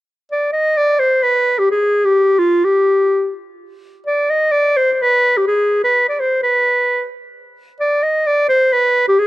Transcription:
clarinet
0.32 D5
0.52 D#5
0.77 D5
0.99 C5
1.23 B4
1.59 G4
1.71 G#4
2.05 G4
2.39 F4
2.65 G4
4.07 D5
4.30 D#5
4.51 D5
4.77 C5
4.93 C5
5.02 B4
5.37 G4
5.47 G#4
5.84 B4
6.09 D5
6.20 C5
6.42 B4
7.80 D5
8.03 D#5
8.26 D5
8.49 C5
8.73 B4
9.08 G4
9.19 G#4

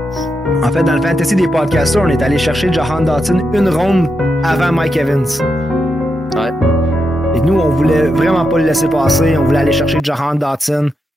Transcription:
grand piano
Already playing: B1 D#4 B4
0.16 D#4
0.45 C#2 A#4
0.77 C#4 E4
1.09 A#4
1.41 E4
1.71 D#1 D#2 B4
2.05 B3 F#4
2.36 B4
2.67 F#4
2.97 D#2 B4
3.28 B3 F#4
3.59 B4
3.88 F#4
4.19 C#2 B4
4.50 B3 G#4
4.80 B4
5.09 G#4
5.39 D#2 C5
5.70 C4 F#4
6.00 C5
6.31 F#4
6.61 E1 E2 C#5
6.92 E4
7.24 C#5
7.55 E4
7.84 E2 C#5
8.15 E4
8.45 C#5
8.76 E4
9.05 F#1 F#2 C#5
9.37 E4
9.66 C#5
9.95 E4

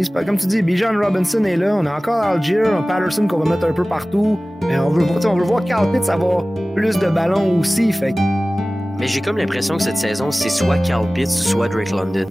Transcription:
nylon-string guitar
Already playing: C#3 A3 C#4 E4
0.21 A3 E4
0.61 A3
1.03 D3 F4
1.43 A3
1.83 A3 D4
2.23 D4 F5
2.64 A3 D4 D5
3.06 A3
3.45 F2 A4
3.84 A3
4.24 A3 D4
4.61 F3 A#4
5.00 A3 D4 C5
5.39 A3
5.77 G2 A#4
6.16 G3
6.56 G3 E4
6.94 E3 D5
7.35 G3 E4 E5
7.76 G3
8.17 G2 G5
8.58 A3
8.99 A3 C#4
9.40 G3
9.80 A3 C#4 E5
10.21 A3
10.41 D5
10.60 F2 C5
11.02 A3 D4
11.45 G2 A#4
11.89 G3 D4

